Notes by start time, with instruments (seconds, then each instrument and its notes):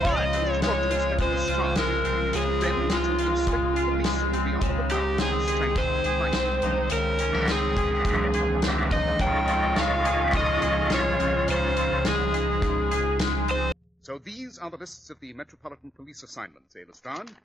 Already playing: clean electric guitar F3 C4 F4
0.05 sub bass C#2, clean electric guitar C#3, string machine C#3 F3 G#3 F4, electric slide guitar D#5, kick, closed hi-hat
0.33 clean electric guitar C4, closed hi-hat
0.52 electric slide guitar C#5
0.62 clean electric guitar G#3, electric slide guitar C#5, snare, closed hi-hat
0.91 clean electric guitar F4, closed hi-hat
1.19 clean electric guitar G#3, electric slide guitar C5, kick, closed hi-hat
1.47 sub bass C#2, clean electric guitar F4, closed hi-hat
1.76 sub bass C2, clean electric guitar G#3, electric slide guitar A#4, snare, closed hi-hat
2.05 sub bass C2, clean electric guitar C4, closed hi-hat
2.33 sub bass C#2, clean electric guitar C#3, electric slide guitar G#4, closed hi-hat
2.61 clean electric guitar C4, closed hi-hat
2.77 sub bass C#2
2.90 sub bass C#2, clean electric guitar G#3, electric slide guitar F4, snare, closed hi-hat
3.19 clean electric guitar F4, closed hi-hat
3.47 sub bass C#2, clean electric guitar G#3, kick, closed hi-hat
3.76 clean electric guitar F4, closed hi-hat
4.04 clean electric guitar G#3, snare, closed hi-hat
4.33 clean electric guitar C4, closed hi-hat
4.61 sub bass C#2, clean electric guitar C#3, string machine D#3 G5, kick, closed hi-hat
4.90 clean electric guitar D#4, electric slide guitar G4, closed hi-hat
5.18 clean electric guitar C4, electric slide guitar G#4, snare, closed hi-hat
5.48 clean electric guitar G#4, closed hi-hat
5.76 clean electric guitar C4, electric slide guitar C5, kick, closed hi-hat
6.04 sub bass C#2, clean electric guitar G#4, closed hi-hat
6.33 sub bass C2, clean electric guitar C4, snare, closed hi-hat
6.62 sub bass C2, clean electric guitar D#4, closed hi-hat
6.90 sub bass C#2, clean electric guitar C#3, electric slide guitar A#4, closed hi-hat
7.19 clean electric guitar C#4, closed hi-hat
7.34 sub bass C#2, clean electric guitar D#4
7.48 sub bass C#2, clean electric guitar C4, electric slide guitar G#4, snare, closed hi-hat
7.77 clean electric guitar G#4, kick, closed hi-hat
8.05 sub bass C#2, clean electric guitar C4, kick, closed hi-hat
8.34 clean electric guitar G#4, closed hi-hat
8.62 clean electric guitar C4, snare, closed hi-hat
8.91 clean electric guitar D#4, electric slide guitar D#5, kick, closed hi-hat
9.18 sub bass C#2, string machine C#3 F3 F4, clean electric guitar C#3, electric slide guitar G5, kick, closed hi-hat
9.48 clean electric guitar C4, closed hi-hat
9.76 clean electric guitar G#3, electric slide guitar F5, snare, closed hi-hat
10.05 clean electric guitar G#4, closed hi-hat
10.33 clean electric guitar G#3, electric slide guitar D#5, kick, closed hi-hat
10.62 sub bass C#2, clean electric guitar G#4, closed hi-hat
10.90 sub bass C2, clean electric guitar G#3, snare, closed hi-hat
10.94 electric slide guitar C#5
11.20 sub bass C2, clean electric guitar C4, closed hi-hat
11.48 sub bass C#2, clean electric guitar C#3, string machine D#4, electric slide guitar C5, closed hi-hat
11.77 clean electric guitar C4, closed hi-hat
11.92 sub bass C#2
12.05 sub bass C#2, clean electric guitar G#3, electric slide guitar G#4, snare, closed hi-hat
12.34 clean electric guitar G#4, closed hi-hat
12.62 sub bass C#2, clean electric guitar G#3, kick, closed hi-hat
12.91 clean electric guitar G#4, closed hi-hat
13.19 clean electric guitar G#3, snare, closed hi-hat
13.48 clean electric guitar C4, electric slide guitar C5, closed hi-hat